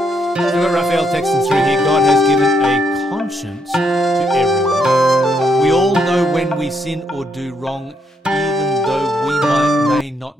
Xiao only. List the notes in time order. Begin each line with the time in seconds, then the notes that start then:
Already playing: F4
0.37 F4
0.52 F4
1.09 F4
1.22 G4
1.48 G4
1.58 F4
1.66 G4
3.75 F4
4.31 G4
4.72 D5
4.85 C5
5.25 A4
5.37 G4
5.94 F4
8.25 G4
8.85 A4
9.44 D5
9.89 C5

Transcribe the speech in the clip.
So we've got Raphael texting through here. God has given a conscience to everyone. We all know when we sin or do wrong, even though we might may not